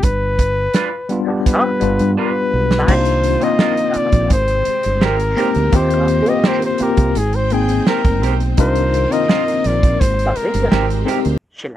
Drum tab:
CC |----------------|x---------------|----------------|----------------|
HH |x-x-x-x-x-xx----|-xxx-xxxxxxx-xxx|xxxx-xxxxxxx-xxx|xxxx-xxxxxxx-xxx|
SD |----o---o------o|----o-------o---|----o-------o---|----o---o---o---|
BD |o-o-----o-------|o------oo-------|o------o-----o--|o------oo-------|